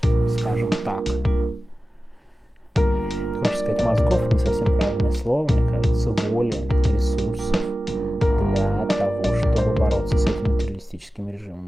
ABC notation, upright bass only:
X:1
M:4/4
L:1/16
Q:"Swing 16ths" 1/4=88
K:Gm
V:1 name="Upright bass" clef=bass
B,,,4 z2 C,,2 z8 | G,,,4 z2 B,,,4 G,,,3 z3 | B,,,4 z2 C,,4 B,,,2 z2 ^F,,,2 | G,,,4 z2 B,,,4 G,,,3 z3 |]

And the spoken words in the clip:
скажем так, хочется сказать мозгов, не совсем правильное слово, мне кажется, воли, ресурсов для того, чтобы бороться с этими террористическими режимами.